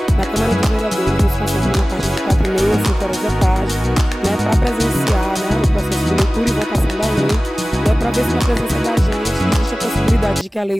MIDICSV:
0, 0, Header, 1, 5, 480
1, 0, Start_track
1, 0, Tempo, 555556
1, 71, Time_signature, 4, 2, 24, 8
1, 8994, End_track
2, 0, Start_track
2, 0, Title_t, "Violin section"
2, 0, Program_c, 0, 48
2, 0, Note_on_c, 0, 71, 82
2, 0, Note_on_c, 0, 78, 72
2, 71, Note_on_c, 0, 80, 74
2, 71, Note_on_c, 0, 88, 91
2, 1960, Note_off_c, 0, 71, 0
2, 1971, Note_off_c, 0, 88, 0
2, 1987, Note_on_c, 0, 70, 82
2, 3876, Note_off_c, 0, 80, 0
2, 3890, Note_off_c, 0, 70, 0
2, 3912, Note_on_c, 0, 87, 89
2, 3913, Note_on_c, 0, 71, 82
2, 5799, Note_off_c, 0, 78, 0
2, 5834, Note_on_c, 0, 80, 73
2, 7717, Note_off_c, 0, 71, 0
2, 7717, Note_off_c, 0, 87, 0
2, 7733, Note_off_c, 0, 80, 0
2, 7741, Note_on_c, 0, 71, 86
2, 7742, Note_on_c, 0, 78, 76
2, 7744, Note_on_c, 0, 80, 76
2, 7747, Note_on_c, 0, 88, 91
2, 8994, Note_off_c, 0, 71, 0
2, 8994, Note_off_c, 0, 78, 0
2, 8994, Note_off_c, 0, 80, 0
2, 8994, Note_off_c, 0, 88, 0
2, 8994, End_track
3, 0, Start_track
3, 0, Title_t, "Analog synth pad"
3, 0, Program_c, 1, 89
3, 61, Note_on_c, 1, 61, 92
3, 64, Note_on_c, 1, 64, 84
3, 73, Note_on_c, 1, 68, 84
3, 79, Note_on_c, 1, 71, 102
3, 1478, Note_off_c, 1, 61, 0
3, 1480, Note_off_c, 1, 64, 0
3, 1485, Note_off_c, 1, 68, 0
3, 1487, Note_off_c, 1, 71, 0
3, 1504, Note_on_c, 1, 61, 89
3, 1505, Note_on_c, 1, 64, 84
3, 1507, Note_on_c, 1, 68, 83
3, 1511, Note_on_c, 1, 71, 101
3, 1960, Note_off_c, 1, 61, 0
3, 1961, Note_off_c, 1, 64, 0
3, 1962, Note_off_c, 1, 68, 0
3, 1964, Note_off_c, 1, 71, 0
3, 1981, Note_on_c, 1, 59, 93
3, 1987, Note_on_c, 1, 63, 86
3, 1992, Note_on_c, 1, 66, 86
3, 1999, Note_on_c, 1, 70, 102
3, 3399, Note_off_c, 1, 59, 0
3, 3401, Note_off_c, 1, 63, 0
3, 3404, Note_off_c, 1, 66, 0
3, 3408, Note_off_c, 1, 70, 0
3, 3423, Note_on_c, 1, 59, 89
3, 3427, Note_on_c, 1, 63, 82
3, 3431, Note_on_c, 1, 66, 82
3, 3433, Note_on_c, 1, 70, 99
3, 3880, Note_off_c, 1, 59, 0
3, 3882, Note_off_c, 1, 63, 0
3, 3884, Note_off_c, 1, 66, 0
3, 3885, Note_off_c, 1, 70, 0
3, 3902, Note_on_c, 1, 63, 91
3, 3907, Note_on_c, 1, 64, 82
3, 3913, Note_on_c, 1, 66, 87
3, 3920, Note_on_c, 1, 71, 101
3, 5319, Note_off_c, 1, 63, 0
3, 5322, Note_off_c, 1, 64, 0
3, 5325, Note_off_c, 1, 66, 0
3, 5328, Note_off_c, 1, 71, 0
3, 5341, Note_on_c, 1, 63, 90
3, 5345, Note_on_c, 1, 64, 80
3, 5347, Note_on_c, 1, 66, 80
3, 5348, Note_on_c, 1, 71, 100
3, 5799, Note_off_c, 1, 63, 0
3, 5801, Note_off_c, 1, 64, 0
3, 5801, Note_off_c, 1, 66, 0
3, 5802, Note_off_c, 1, 71, 0
3, 5823, Note_on_c, 1, 63, 94
3, 5829, Note_on_c, 1, 64, 85
3, 5834, Note_on_c, 1, 66, 87
3, 5838, Note_on_c, 1, 71, 103
3, 7240, Note_off_c, 1, 63, 0
3, 7243, Note_off_c, 1, 64, 0
3, 7245, Note_off_c, 1, 66, 0
3, 7247, Note_off_c, 1, 71, 0
3, 7268, Note_on_c, 1, 63, 91
3, 7272, Note_on_c, 1, 64, 82
3, 7275, Note_on_c, 1, 66, 86
3, 7276, Note_on_c, 1, 71, 102
3, 7722, Note_off_c, 1, 63, 0
3, 7724, Note_off_c, 1, 64, 0
3, 7726, Note_off_c, 1, 66, 0
3, 7726, Note_off_c, 1, 71, 0
3, 7745, Note_on_c, 1, 61, 95
3, 7749, Note_on_c, 1, 64, 85
3, 7757, Note_on_c, 1, 68, 87
3, 7762, Note_on_c, 1, 71, 102
3, 8994, Note_off_c, 1, 61, 0
3, 8994, Note_off_c, 1, 64, 0
3, 8994, Note_off_c, 1, 68, 0
3, 8994, Note_off_c, 1, 71, 0
3, 8994, End_track
4, 0, Start_track
4, 0, Title_t, "Fingered electric bass"
4, 0, Program_c, 2, 33
4, 70, Note_on_c, 2, 30, 97
4, 159, Note_off_c, 2, 30, 0
4, 310, Note_on_c, 2, 30, 83
4, 399, Note_off_c, 2, 30, 0
4, 439, Note_on_c, 2, 42, 102
4, 518, Note_off_c, 2, 42, 0
4, 919, Note_on_c, 2, 30, 96
4, 1398, Note_off_c, 2, 30, 0
4, 1398, Note_on_c, 2, 35, 80
4, 1477, Note_off_c, 2, 35, 0
4, 1751, Note_on_c, 2, 30, 98
4, 1840, Note_off_c, 2, 30, 0
4, 1989, Note_on_c, 2, 32, 100
4, 2079, Note_off_c, 2, 32, 0
4, 2230, Note_on_c, 2, 32, 81
4, 2319, Note_off_c, 2, 32, 0
4, 2358, Note_on_c, 2, 44, 101
4, 2437, Note_off_c, 2, 44, 0
4, 2834, Note_on_c, 2, 32, 93
4, 3314, Note_off_c, 2, 32, 0
4, 3314, Note_on_c, 2, 35, 83
4, 3395, Note_off_c, 2, 35, 0
4, 3667, Note_on_c, 2, 42, 95
4, 3758, Note_off_c, 2, 42, 0
4, 3790, Note_on_c, 2, 44, 93
4, 3873, Note_off_c, 2, 44, 0
4, 3910, Note_on_c, 2, 37, 99
4, 4000, Note_off_c, 2, 37, 0
4, 4145, Note_on_c, 2, 37, 80
4, 4237, Note_off_c, 2, 37, 0
4, 4271, Note_on_c, 2, 49, 97
4, 4354, Note_off_c, 2, 49, 0
4, 4753, Note_on_c, 2, 37, 99
4, 5236, Note_off_c, 2, 37, 0
4, 5236, Note_on_c, 2, 40, 81
4, 5316, Note_off_c, 2, 40, 0
4, 5590, Note_on_c, 2, 37, 99
4, 5679, Note_off_c, 2, 37, 0
4, 5830, Note_on_c, 2, 37, 96
4, 5919, Note_off_c, 2, 37, 0
4, 6066, Note_on_c, 2, 37, 81
4, 6157, Note_off_c, 2, 37, 0
4, 6193, Note_on_c, 2, 49, 103
4, 6275, Note_off_c, 2, 49, 0
4, 6674, Note_on_c, 2, 37, 97
4, 7158, Note_off_c, 2, 37, 0
4, 7158, Note_on_c, 2, 40, 84
4, 7237, Note_off_c, 2, 40, 0
4, 7513, Note_on_c, 2, 37, 102
4, 7601, Note_off_c, 2, 37, 0
4, 7751, Note_on_c, 2, 30, 99
4, 7840, Note_off_c, 2, 30, 0
4, 7991, Note_on_c, 2, 30, 82
4, 8080, Note_off_c, 2, 30, 0
4, 8119, Note_on_c, 2, 42, 97
4, 8198, Note_off_c, 2, 42, 0
4, 8597, Note_on_c, 2, 30, 98
4, 8994, Note_off_c, 2, 30, 0
4, 8994, End_track
5, 0, Start_track
5, 0, Title_t, "Drums"
5, 71, Note_on_c, 9, 36, 126
5, 71, Note_on_c, 9, 42, 83
5, 76, Note_on_c, 9, 82, 43
5, 157, Note_off_c, 9, 42, 0
5, 158, Note_off_c, 9, 36, 0
5, 162, Note_off_c, 9, 82, 0
5, 199, Note_on_c, 9, 26, 64
5, 199, Note_on_c, 9, 42, 36
5, 205, Note_on_c, 9, 82, 21
5, 286, Note_off_c, 9, 26, 0
5, 286, Note_off_c, 9, 42, 0
5, 291, Note_off_c, 9, 82, 0
5, 311, Note_on_c, 9, 46, 110
5, 316, Note_on_c, 9, 82, 76
5, 397, Note_off_c, 9, 46, 0
5, 403, Note_off_c, 9, 82, 0
5, 439, Note_on_c, 9, 42, 38
5, 441, Note_on_c, 9, 64, 95
5, 445, Note_on_c, 9, 82, 33
5, 525, Note_off_c, 9, 42, 0
5, 527, Note_off_c, 9, 64, 0
5, 531, Note_off_c, 9, 82, 0
5, 551, Note_on_c, 9, 36, 122
5, 551, Note_on_c, 9, 42, 78
5, 552, Note_on_c, 9, 39, 124
5, 557, Note_on_c, 9, 82, 43
5, 637, Note_off_c, 9, 36, 0
5, 637, Note_off_c, 9, 42, 0
5, 639, Note_off_c, 9, 39, 0
5, 643, Note_off_c, 9, 82, 0
5, 679, Note_on_c, 9, 42, 52
5, 685, Note_on_c, 9, 82, 21
5, 766, Note_off_c, 9, 42, 0
5, 771, Note_off_c, 9, 82, 0
5, 789, Note_on_c, 9, 64, 82
5, 790, Note_on_c, 9, 46, 100
5, 795, Note_on_c, 9, 82, 80
5, 876, Note_off_c, 9, 46, 0
5, 876, Note_off_c, 9, 64, 0
5, 881, Note_off_c, 9, 82, 0
5, 923, Note_on_c, 9, 82, 32
5, 1009, Note_off_c, 9, 82, 0
5, 1031, Note_on_c, 9, 36, 127
5, 1032, Note_on_c, 9, 42, 79
5, 1037, Note_on_c, 9, 82, 43
5, 1117, Note_off_c, 9, 36, 0
5, 1118, Note_off_c, 9, 42, 0
5, 1124, Note_off_c, 9, 82, 0
5, 1160, Note_on_c, 9, 42, 38
5, 1166, Note_on_c, 9, 82, 22
5, 1247, Note_off_c, 9, 42, 0
5, 1252, Note_off_c, 9, 82, 0
5, 1275, Note_on_c, 9, 46, 112
5, 1280, Note_on_c, 9, 82, 78
5, 1361, Note_off_c, 9, 46, 0
5, 1366, Note_off_c, 9, 82, 0
5, 1398, Note_on_c, 9, 63, 67
5, 1399, Note_on_c, 9, 42, 36
5, 1405, Note_on_c, 9, 82, 32
5, 1485, Note_off_c, 9, 63, 0
5, 1486, Note_off_c, 9, 42, 0
5, 1491, Note_off_c, 9, 82, 0
5, 1510, Note_on_c, 9, 36, 127
5, 1511, Note_on_c, 9, 42, 79
5, 1511, Note_on_c, 9, 60, 50
5, 1512, Note_on_c, 9, 39, 124
5, 1516, Note_on_c, 9, 82, 45
5, 1596, Note_off_c, 9, 36, 0
5, 1597, Note_off_c, 9, 42, 0
5, 1597, Note_off_c, 9, 60, 0
5, 1599, Note_off_c, 9, 39, 0
5, 1603, Note_off_c, 9, 82, 0
5, 1638, Note_on_c, 9, 42, 35
5, 1643, Note_on_c, 9, 82, 22
5, 1724, Note_off_c, 9, 42, 0
5, 1730, Note_off_c, 9, 82, 0
5, 1752, Note_on_c, 9, 46, 94
5, 1758, Note_on_c, 9, 82, 74
5, 1839, Note_off_c, 9, 46, 0
5, 1844, Note_off_c, 9, 82, 0
5, 1878, Note_on_c, 9, 26, 89
5, 1878, Note_on_c, 9, 42, 53
5, 1884, Note_on_c, 9, 82, 32
5, 1965, Note_off_c, 9, 26, 0
5, 1965, Note_off_c, 9, 42, 0
5, 1970, Note_off_c, 9, 82, 0
5, 1989, Note_on_c, 9, 42, 77
5, 1990, Note_on_c, 9, 36, 127
5, 1994, Note_on_c, 9, 82, 45
5, 2075, Note_off_c, 9, 42, 0
5, 2076, Note_off_c, 9, 36, 0
5, 2081, Note_off_c, 9, 82, 0
5, 2116, Note_on_c, 9, 26, 66
5, 2116, Note_on_c, 9, 42, 34
5, 2121, Note_on_c, 9, 82, 21
5, 2202, Note_off_c, 9, 26, 0
5, 2202, Note_off_c, 9, 42, 0
5, 2208, Note_off_c, 9, 82, 0
5, 2227, Note_on_c, 9, 46, 111
5, 2232, Note_on_c, 9, 60, 62
5, 2233, Note_on_c, 9, 82, 77
5, 2314, Note_off_c, 9, 46, 0
5, 2319, Note_off_c, 9, 60, 0
5, 2319, Note_off_c, 9, 82, 0
5, 2354, Note_on_c, 9, 42, 36
5, 2360, Note_on_c, 9, 82, 33
5, 2362, Note_on_c, 9, 63, 69
5, 2365, Note_on_c, 9, 64, 85
5, 2441, Note_off_c, 9, 42, 0
5, 2446, Note_off_c, 9, 82, 0
5, 2448, Note_off_c, 9, 63, 0
5, 2451, Note_off_c, 9, 64, 0
5, 2469, Note_on_c, 9, 36, 123
5, 2469, Note_on_c, 9, 42, 81
5, 2470, Note_on_c, 9, 39, 121
5, 2474, Note_on_c, 9, 82, 44
5, 2555, Note_off_c, 9, 42, 0
5, 2556, Note_off_c, 9, 36, 0
5, 2556, Note_off_c, 9, 39, 0
5, 2560, Note_off_c, 9, 82, 0
5, 2596, Note_on_c, 9, 42, 51
5, 2601, Note_on_c, 9, 82, 22
5, 2682, Note_off_c, 9, 42, 0
5, 2688, Note_off_c, 9, 82, 0
5, 2707, Note_on_c, 9, 46, 102
5, 2712, Note_on_c, 9, 64, 71
5, 2712, Note_on_c, 9, 82, 82
5, 2793, Note_off_c, 9, 46, 0
5, 2798, Note_off_c, 9, 82, 0
5, 2799, Note_off_c, 9, 64, 0
5, 2842, Note_on_c, 9, 82, 32
5, 2928, Note_off_c, 9, 82, 0
5, 2950, Note_on_c, 9, 36, 125
5, 2951, Note_on_c, 9, 42, 74
5, 2957, Note_on_c, 9, 82, 42
5, 3036, Note_off_c, 9, 36, 0
5, 3038, Note_off_c, 9, 42, 0
5, 3043, Note_off_c, 9, 82, 0
5, 3075, Note_on_c, 9, 60, 62
5, 3077, Note_on_c, 9, 42, 37
5, 3082, Note_on_c, 9, 82, 22
5, 3161, Note_off_c, 9, 60, 0
5, 3163, Note_off_c, 9, 42, 0
5, 3168, Note_off_c, 9, 82, 0
5, 3193, Note_on_c, 9, 46, 111
5, 3198, Note_on_c, 9, 82, 82
5, 3279, Note_off_c, 9, 46, 0
5, 3285, Note_off_c, 9, 82, 0
5, 3314, Note_on_c, 9, 63, 62
5, 3317, Note_on_c, 9, 42, 35
5, 3323, Note_on_c, 9, 82, 32
5, 3401, Note_off_c, 9, 63, 0
5, 3403, Note_off_c, 9, 42, 0
5, 3409, Note_off_c, 9, 82, 0
5, 3430, Note_on_c, 9, 36, 122
5, 3433, Note_on_c, 9, 42, 76
5, 3434, Note_on_c, 9, 39, 120
5, 3438, Note_on_c, 9, 82, 45
5, 3516, Note_off_c, 9, 36, 0
5, 3519, Note_off_c, 9, 42, 0
5, 3520, Note_off_c, 9, 39, 0
5, 3524, Note_off_c, 9, 82, 0
5, 3556, Note_on_c, 9, 26, 88
5, 3556, Note_on_c, 9, 42, 34
5, 3562, Note_on_c, 9, 82, 21
5, 3643, Note_off_c, 9, 26, 0
5, 3643, Note_off_c, 9, 42, 0
5, 3648, Note_off_c, 9, 82, 0
5, 3666, Note_on_c, 9, 46, 94
5, 3672, Note_on_c, 9, 82, 76
5, 3753, Note_off_c, 9, 46, 0
5, 3758, Note_off_c, 9, 82, 0
5, 3794, Note_on_c, 9, 42, 50
5, 3799, Note_on_c, 9, 82, 34
5, 3880, Note_off_c, 9, 42, 0
5, 3885, Note_off_c, 9, 82, 0
5, 3908, Note_on_c, 9, 42, 81
5, 3910, Note_on_c, 9, 36, 122
5, 3914, Note_on_c, 9, 82, 48
5, 3995, Note_off_c, 9, 42, 0
5, 3997, Note_off_c, 9, 36, 0
5, 4000, Note_off_c, 9, 82, 0
5, 4034, Note_on_c, 9, 26, 66
5, 4034, Note_on_c, 9, 42, 36
5, 4039, Note_on_c, 9, 82, 22
5, 4120, Note_off_c, 9, 26, 0
5, 4120, Note_off_c, 9, 42, 0
5, 4125, Note_off_c, 9, 82, 0
5, 4148, Note_on_c, 9, 46, 108
5, 4153, Note_on_c, 9, 82, 77
5, 4234, Note_off_c, 9, 46, 0
5, 4240, Note_off_c, 9, 82, 0
5, 4275, Note_on_c, 9, 42, 36
5, 4276, Note_on_c, 9, 64, 92
5, 4281, Note_on_c, 9, 82, 34
5, 4362, Note_off_c, 9, 42, 0
5, 4363, Note_off_c, 9, 64, 0
5, 4367, Note_off_c, 9, 82, 0
5, 4388, Note_on_c, 9, 42, 78
5, 4389, Note_on_c, 9, 39, 117
5, 4390, Note_on_c, 9, 36, 123
5, 4393, Note_on_c, 9, 82, 47
5, 4474, Note_off_c, 9, 42, 0
5, 4476, Note_off_c, 9, 36, 0
5, 4476, Note_off_c, 9, 39, 0
5, 4480, Note_off_c, 9, 82, 0
5, 4516, Note_on_c, 9, 42, 49
5, 4522, Note_on_c, 9, 82, 23
5, 4603, Note_off_c, 9, 42, 0
5, 4608, Note_off_c, 9, 82, 0
5, 4627, Note_on_c, 9, 46, 100
5, 4632, Note_on_c, 9, 82, 85
5, 4633, Note_on_c, 9, 64, 71
5, 4713, Note_off_c, 9, 46, 0
5, 4719, Note_off_c, 9, 64, 0
5, 4719, Note_off_c, 9, 82, 0
5, 4760, Note_on_c, 9, 82, 34
5, 4847, Note_off_c, 9, 82, 0
5, 4870, Note_on_c, 9, 36, 123
5, 4872, Note_on_c, 9, 42, 75
5, 4877, Note_on_c, 9, 82, 44
5, 4956, Note_off_c, 9, 36, 0
5, 4958, Note_off_c, 9, 42, 0
5, 4964, Note_off_c, 9, 82, 0
5, 4998, Note_on_c, 9, 42, 38
5, 5003, Note_on_c, 9, 82, 24
5, 5084, Note_off_c, 9, 42, 0
5, 5090, Note_off_c, 9, 82, 0
5, 5112, Note_on_c, 9, 46, 111
5, 5118, Note_on_c, 9, 82, 79
5, 5199, Note_off_c, 9, 46, 0
5, 5204, Note_off_c, 9, 82, 0
5, 5237, Note_on_c, 9, 42, 35
5, 5241, Note_on_c, 9, 63, 60
5, 5242, Note_on_c, 9, 82, 34
5, 5323, Note_off_c, 9, 42, 0
5, 5327, Note_off_c, 9, 63, 0
5, 5329, Note_off_c, 9, 82, 0
5, 5349, Note_on_c, 9, 42, 78
5, 5350, Note_on_c, 9, 36, 124
5, 5351, Note_on_c, 9, 39, 119
5, 5351, Note_on_c, 9, 60, 55
5, 5355, Note_on_c, 9, 82, 47
5, 5436, Note_off_c, 9, 36, 0
5, 5436, Note_off_c, 9, 42, 0
5, 5437, Note_off_c, 9, 39, 0
5, 5437, Note_off_c, 9, 60, 0
5, 5441, Note_off_c, 9, 82, 0
5, 5478, Note_on_c, 9, 42, 35
5, 5483, Note_on_c, 9, 82, 22
5, 5564, Note_off_c, 9, 42, 0
5, 5570, Note_off_c, 9, 82, 0
5, 5589, Note_on_c, 9, 46, 95
5, 5594, Note_on_c, 9, 82, 78
5, 5675, Note_off_c, 9, 46, 0
5, 5681, Note_off_c, 9, 82, 0
5, 5716, Note_on_c, 9, 26, 87
5, 5716, Note_on_c, 9, 42, 52
5, 5721, Note_on_c, 9, 82, 34
5, 5802, Note_off_c, 9, 26, 0
5, 5802, Note_off_c, 9, 42, 0
5, 5808, Note_off_c, 9, 82, 0
5, 5831, Note_on_c, 9, 36, 115
5, 5833, Note_on_c, 9, 42, 80
5, 5838, Note_on_c, 9, 82, 49
5, 5917, Note_off_c, 9, 36, 0
5, 5919, Note_off_c, 9, 42, 0
5, 5925, Note_off_c, 9, 82, 0
5, 5960, Note_on_c, 9, 26, 60
5, 5960, Note_on_c, 9, 42, 38
5, 5965, Note_on_c, 9, 82, 23
5, 6046, Note_off_c, 9, 26, 0
5, 6046, Note_off_c, 9, 42, 0
5, 6052, Note_off_c, 9, 82, 0
5, 6070, Note_on_c, 9, 46, 105
5, 6073, Note_on_c, 9, 60, 59
5, 6076, Note_on_c, 9, 82, 81
5, 6157, Note_off_c, 9, 46, 0
5, 6160, Note_off_c, 9, 60, 0
5, 6162, Note_off_c, 9, 82, 0
5, 6195, Note_on_c, 9, 64, 92
5, 6197, Note_on_c, 9, 42, 38
5, 6203, Note_on_c, 9, 82, 36
5, 6282, Note_off_c, 9, 64, 0
5, 6284, Note_off_c, 9, 42, 0
5, 6289, Note_off_c, 9, 82, 0
5, 6310, Note_on_c, 9, 42, 81
5, 6311, Note_on_c, 9, 36, 115
5, 6311, Note_on_c, 9, 39, 116
5, 6315, Note_on_c, 9, 82, 49
5, 6396, Note_off_c, 9, 42, 0
5, 6397, Note_off_c, 9, 36, 0
5, 6398, Note_off_c, 9, 39, 0
5, 6402, Note_off_c, 9, 82, 0
5, 6436, Note_on_c, 9, 42, 53
5, 6441, Note_on_c, 9, 82, 24
5, 6522, Note_off_c, 9, 42, 0
5, 6527, Note_off_c, 9, 82, 0
5, 6548, Note_on_c, 9, 64, 79
5, 6549, Note_on_c, 9, 46, 91
5, 6554, Note_on_c, 9, 82, 84
5, 6635, Note_off_c, 9, 46, 0
5, 6635, Note_off_c, 9, 64, 0
5, 6640, Note_off_c, 9, 82, 0
5, 6679, Note_on_c, 9, 82, 36
5, 6766, Note_off_c, 9, 82, 0
5, 6788, Note_on_c, 9, 42, 76
5, 6791, Note_on_c, 9, 36, 122
5, 6793, Note_on_c, 9, 82, 46
5, 6874, Note_off_c, 9, 42, 0
5, 6878, Note_off_c, 9, 36, 0
5, 6880, Note_off_c, 9, 82, 0
5, 6918, Note_on_c, 9, 42, 38
5, 6919, Note_on_c, 9, 60, 61
5, 6923, Note_on_c, 9, 82, 25
5, 7004, Note_off_c, 9, 42, 0
5, 7005, Note_off_c, 9, 60, 0
5, 7009, Note_off_c, 9, 82, 0
5, 7031, Note_on_c, 9, 46, 103
5, 7037, Note_on_c, 9, 82, 81
5, 7117, Note_off_c, 9, 46, 0
5, 7123, Note_off_c, 9, 82, 0
5, 7160, Note_on_c, 9, 63, 63
5, 7162, Note_on_c, 9, 42, 36
5, 7168, Note_on_c, 9, 82, 35
5, 7247, Note_off_c, 9, 63, 0
5, 7249, Note_off_c, 9, 42, 0
5, 7254, Note_off_c, 9, 82, 0
5, 7270, Note_on_c, 9, 36, 118
5, 7271, Note_on_c, 9, 42, 80
5, 7272, Note_on_c, 9, 39, 119
5, 7276, Note_on_c, 9, 82, 50
5, 7357, Note_off_c, 9, 36, 0
5, 7357, Note_off_c, 9, 42, 0
5, 7359, Note_off_c, 9, 39, 0
5, 7363, Note_off_c, 9, 82, 0
5, 7404, Note_on_c, 9, 26, 81
5, 7404, Note_on_c, 9, 42, 36
5, 7409, Note_on_c, 9, 82, 23
5, 7490, Note_off_c, 9, 26, 0
5, 7490, Note_off_c, 9, 42, 0
5, 7495, Note_off_c, 9, 82, 0
5, 7513, Note_on_c, 9, 46, 89
5, 7518, Note_on_c, 9, 82, 81
5, 7599, Note_off_c, 9, 46, 0
5, 7605, Note_off_c, 9, 82, 0
5, 7640, Note_on_c, 9, 42, 54
5, 7646, Note_on_c, 9, 82, 37
5, 7727, Note_off_c, 9, 42, 0
5, 7732, Note_off_c, 9, 82, 0
5, 7750, Note_on_c, 9, 36, 119
5, 7753, Note_on_c, 9, 42, 84
5, 7759, Note_on_c, 9, 82, 48
5, 7837, Note_off_c, 9, 36, 0
5, 7840, Note_off_c, 9, 42, 0
5, 7845, Note_off_c, 9, 82, 0
5, 7883, Note_on_c, 9, 26, 58
5, 7883, Note_on_c, 9, 42, 39
5, 7889, Note_on_c, 9, 82, 24
5, 7970, Note_off_c, 9, 26, 0
5, 7970, Note_off_c, 9, 42, 0
5, 7975, Note_off_c, 9, 82, 0
5, 7994, Note_on_c, 9, 46, 100
5, 7999, Note_on_c, 9, 82, 82
5, 8080, Note_off_c, 9, 46, 0
5, 8085, Note_off_c, 9, 82, 0
5, 8122, Note_on_c, 9, 42, 39
5, 8124, Note_on_c, 9, 64, 90
5, 8127, Note_on_c, 9, 82, 36
5, 8208, Note_off_c, 9, 42, 0
5, 8210, Note_off_c, 9, 64, 0
5, 8213, Note_off_c, 9, 82, 0
5, 8230, Note_on_c, 9, 36, 116
5, 8233, Note_on_c, 9, 42, 86
5, 8235, Note_on_c, 9, 39, 117
5, 8239, Note_on_c, 9, 82, 50
5, 8316, Note_off_c, 9, 36, 0
5, 8320, Note_off_c, 9, 42, 0
5, 8321, Note_off_c, 9, 39, 0
5, 8325, Note_off_c, 9, 82, 0
5, 8357, Note_on_c, 9, 42, 53
5, 8362, Note_on_c, 9, 82, 23
5, 8443, Note_off_c, 9, 42, 0
5, 8448, Note_off_c, 9, 82, 0
5, 8471, Note_on_c, 9, 46, 89
5, 8475, Note_on_c, 9, 64, 74
5, 8476, Note_on_c, 9, 82, 87
5, 8557, Note_off_c, 9, 46, 0
5, 8561, Note_off_c, 9, 64, 0
5, 8562, Note_off_c, 9, 82, 0
5, 8602, Note_on_c, 9, 82, 35
5, 8689, Note_off_c, 9, 82, 0
5, 8709, Note_on_c, 9, 42, 81
5, 8710, Note_on_c, 9, 36, 121
5, 8715, Note_on_c, 9, 82, 46
5, 8796, Note_off_c, 9, 36, 0
5, 8796, Note_off_c, 9, 42, 0
5, 8801, Note_off_c, 9, 82, 0
5, 8836, Note_on_c, 9, 42, 41
5, 8841, Note_on_c, 9, 82, 25
5, 8922, Note_off_c, 9, 42, 0
5, 8928, Note_off_c, 9, 82, 0
5, 8950, Note_on_c, 9, 46, 100
5, 8955, Note_on_c, 9, 82, 86
5, 8994, Note_off_c, 9, 46, 0
5, 8994, Note_off_c, 9, 82, 0
5, 8994, End_track
0, 0, End_of_file